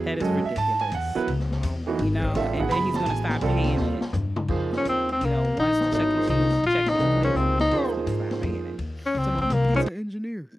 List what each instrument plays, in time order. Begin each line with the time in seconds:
Already playing: upright bass E2, grand piano F#3 B3 E4 G#4
0.20 upright bass F#2, grand piano G#3 C#4 F#4 A4, ride
0.24 grand piano D#5
0.44 grand piano E5, muted upright bass stroke
0.56 upright bass G#2, grand piano A5, hi-hat pedal, ride
0.79 grand piano G#5, ride
0.92 upright bass E2, grand piano F#5, hi-hat pedal, ride
1.15 grand piano F#3 B3 E4 B4, muted upright bass stroke
1.27 upright bass C#2, ride
1.40 snare
1.51 snare
1.63 upright bass E2, hi-hat pedal, ride
1.87 grand piano E3 A3 D#4 F#4
1.99 upright bass G#1, ride
2.22 kick
2.35 upright bass A1, grand piano G3 C4 F4 A4 E5, snare, ride
2.58 grand piano F#3 B3 E4 G#4 F#5, kick
2.70 upright bass F#1, grand piano B5, hi-hat pedal, ride
2.94 grand piano A5, snare, ride
3.05 upright bass A1, grand piano G#5, hi-hat pedal, ride
3.29 snare
3.41 upright bass C2, grand piano G3 C4 F4 A4, ride
3.64 snare, ride
3.77 upright bass D#2, snare
4.01 muted upright bass stroke, snare
4.13 upright bass G2, floor tom, hi-hat pedal
4.36 mid tom
4.48 upright bass F2, grand piano F3 A#3 D#4 G#4 C5, kick, crash
4.72 snare
4.77 tenor saxophone C#4
4.84 upright bass D#2, hi-hat pedal, ride
4.89 tenor saxophone C4
5.09 tenor saxophone C4, ride
5.21 upright bass C2, hi-hat pedal, ride
5.25 tenor saxophone A#3
5.44 ride
5.57 upright bass A#1, tenor saxophone D#4, ride
5.81 snare
5.91 upright bass G#1, grand piano F#3 B3 E4 A4 C#5, tenor saxophone D#4, ride
6.16 grand piano F3 A#3 D#4 G#4 C5
6.27 upright bass C2, tenor saxophone D#4, hi-hat pedal, ride
6.39 snare
6.50 snare, ride
6.63 upright bass A#1, tenor saxophone F4, ride
6.86 tenor saxophone D#4, snare, ride
6.99 upright bass C2, grand piano E3 A3 D4 G4 B4, hi-hat pedal
7.23 grand piano F3 A#3 D#4 G#4 C5, tenor saxophone C#4, ride
7.35 upright bass C#2, tenor saxophone C4, hi-hat pedal
7.59 tenor saxophone D#4, snare, ride
7.71 upright bass D#2, grand piano F3 A#3 D#4 G#4 C5, ride
8.06 upright bass G#2, hi-hat pedal, ride
8.31 snare, ride
8.43 upright bass F2, ride
8.78 upright bass D#2, ride
9.06 tenor saxophone C#4
9.14 upright bass C#2, hi-hat pedal, ride
9.19 tenor saxophone C4
9.38 tenor saxophone C4, kick, ride
9.50 upright bass C2, tenor saxophone A#3, hi-hat pedal, ride
9.74 grand piano F3 A#3 D#4 G#4 C5, tenor saxophone C#4, ride